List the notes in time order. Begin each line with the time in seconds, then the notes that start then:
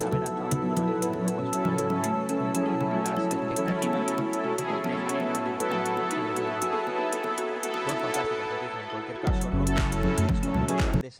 Already playing: F#4 B4 A5 E6
0.01 F#1 A4, closed hi-hat
0.12 A4, mid tom, low conga
0.26 F#3 B3 E4 A4, closed hi-hat
0.37 B1 F#3 B3 E4 F#4 A4
0.51 D#4, closed hi-hat, low conga
0.62 B3, mid tom
0.77 F#3 B3 E4 B4, closed hi-hat, high conga
0.88 A4
1.02 F#1 B4, closed hi-hat
1.13 F#3 C#4 E4 A4 C#5, mid tom, high conga
1.28 closed hi-hat
1.39 F#1 C#4, mid tom
1.53 F#3 C#4 E4 A4, closed hi-hat
1.64 C#3, mid tom, high conga
1.78 F#1, closed hi-hat
1.90 F#3 C#4 E4 A4, mid tom, high conga
2.04 F#2 A3, closed hi-hat
2.15 mid tom
2.29 F#3 C#4 E4 A4, closed hi-hat
2.40 C#2, mid tom
2.55 F#3 C#4 E4 G#4, closed hi-hat, high conga
2.66 E4, mid tom
2.80 F#3 C#4 E4 A4, low conga
2.91 A3, mid tom
3.06 F#1, closed hi-hat
3.16 F#3 C#4 E4 A4, mid tom, high conga
3.31 C#4, closed hi-hat
3.42 F#1, mid tom
3.56 E3 F#3 C#4 E4 A4, closed hi-hat
3.68 mid tom, high conga
3.82 B3, closed hi-hat
3.93 F#3 A3 C#4 E4 A4, mid tom, high conga
4.08 F#2 E4, closed hi-hat
4.18 E4, mid tom, low conga
4.33 F#3 C#4 E4 A4, closed hi-hat
4.44 C#2 F#4, mid tom
4.58 E3 F#3 C#4 E4 G#4, closed hi-hat, low conga
4.70 mid tom
4.84 F#3 B3 C#4 E4 A4, high conga
4.95 mid tom
5.09 B1 C#4, closed hi-hat
5.20 F#3 B3 E4 F#4 A4 B4 A5 E6, mid tom, high conga
5.35 closed hi-hat, mid tom
5.46 B1 F#4, mid tom
5.60 F#3 B3 E4 A4, closed hi-hat, mid tom
5.71 F#3, mid tom, high conga
5.86 B1, closed hi-hat, mid tom
5.96 F#3 B3 E4 F#4 A4, mid tom, high conga
6.11 D#4, closed hi-hat, mid tom
6.22 mid tom
6.36 F#3 B3 E4 F#4 A4, closed hi-hat, mid tom
6.47 mid tom
6.61 F#3 B3 E4 F#4 G#4, closed hi-hat, mid tom, high conga
6.73 A4, mid tom
6.87 B1 F#3 B3 E4 A4, mid tom, low conga
6.98 D#4, mid tom
7.13 B1, closed hi-hat, mid tom
7.23 F#3 B3 E4 A4, mid tom, high conga, low conga
7.31 mid tom
7.38 F#4, closed hi-hat, mid tom
7.43 mid tom
7.49 B1, mid tom
7.56 mid tom
7.63 F#3 A3 B3 E4 A4, closed hi-hat, mid tom
7.69 mid tom
7.74 mid tom, high conga
7.82 mid tom
7.88 B1 E4, closed hi-hat, mid tom
7.94 mid tom
7.99 F#3 B3 D#4 E4 A4, mid tom, high conga
8.07 mid tom
8.14 F#1 A4, closed hi-hat, mid tom
8.20 mid tom
8.25 A4
8.51 B4
8.65 A3
8.90 E4
9.16 F#4
9.27 F#3 C#4 E4 F#4 A4 C#5 A5 E6, kick
9.41 closed hi-hat
9.52 F#1 C#4
9.67 F#3 C#4 E4 A4, closed hi-hat
9.78 C#3, finger snap, kick, clap
9.92 F#1, closed hi-hat
10.03 F#3 C#4 E4 A4, high conga
10.18 F#2 A3, closed hi-hat
10.29 kick, high conga
10.43 F#3 C#4 E4 A4, closed hi-hat
10.54 C#2, mid tom, high conga
10.68 F#3 C#4 E4 G#4, closed hi-hat
10.79 E4, finger snap, kick, clap
10.93 F#1 F#3 C#4 E4 A4, high conga, low conga